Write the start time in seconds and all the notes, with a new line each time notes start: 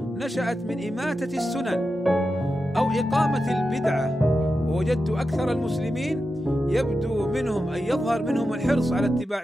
0.00 A#2
0.34 F3
0.68 C#4
1.03 F3
1.37 A#3 F5
1.71 F3 C#5
2.06 F#2 A4 C#5 G#5
2.41 C#3
2.75 A3 A5
3.12 C#3 G#5
3.47 F#3 F#5
3.84 C#3 E5
4.21 D#2 G4 A#4 D#5
4.58 A#2
4.95 G3
5.32 G#2 C4 F4
5.69 D#3
6.07 D#4 F#4
6.45 C#2 C#4 F4 G#4
6.82 G#2 A#4
7.19 C#3 G#4
7.55 F3 F4
7.91 D#4
8.28 G#3 C#4
8.63 E1 E2 E3 G#3 B3
8.98 B2 C#4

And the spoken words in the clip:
نشأت من إماتة السنن أو إقامة البدعة ووجدت أكثر المسلمين يبدو منهم ان يظهر منهم الحرص على اتباع